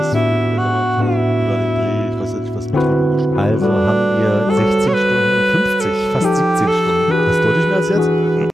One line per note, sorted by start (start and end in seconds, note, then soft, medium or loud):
0.00 0.14 D#3 medium
0.00 0.14 C4 medium
0.00 0.13 D4 loud
0.00 0.14 F4 medium
0.00 0.14 G4 medium
0.12 0.91 A2 medium
0.12 0.92 B3 medium
0.12 0.93 D4 medium
0.12 0.59 E4 medium
0.16 0.93 F#4 medium
0.58 1.03 F#4 medium
0.98 2.58 A2 medium
0.98 2.58 B3 medium
0.98 2.59 D4 medium
0.98 2.74 E4 medium
1.03 2.60 F#4 medium
2.73 3.52 D3 medium
2.73 3.53 C4 medium
2.73 3.54 E4 medium
2.73 3.54 F#4 medium
2.77 3.55 B4 loud
3.60 4.39 G3 medium
3.60 4.51 D4 loud
3.60 4.40 F#4 medium
3.60 4.41 A4 medium
3.64 4.42 B4 medium
4.46 6.05 G3 medium
4.46 6.06 F#4 medium
4.46 6.07 A4 medium
4.46 4.89 A4 medium
4.51 4.57 C5 medium
4.57 6.11 C#5 medium
4.88 4.95 C#5 medium
4.93 5.82 B4 loud
5.80 6.26 A4 medium
6.21 7.00 F3 medium
6.21 7.01 D#4 medium
6.21 7.02 G4 medium
6.21 6.69 G4 loud
6.25 7.02 A4 medium
6.68 7.12 A4 loud
7.08 7.87 E3 medium
7.08 7.88 D4 medium
7.08 7.89 F#4 medium
7.08 7.96 B4 medium
7.12 7.18 G4 medium
7.19 7.93 G#4 medium
7.95 8.50 E3 medium
7.95 8.50 D4 medium
7.95 8.50 F#4 medium
7.99 8.50 G#4 medium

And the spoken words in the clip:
ist Frühling, äh, Sommeranfang, also irgendwo da an dem Dreh. Ich weiß ja nicht, was meteorologisch um Also haben wir 16 Stunden und 50, fast 17 Stunden. Das ist deutlich mehr als jetzt.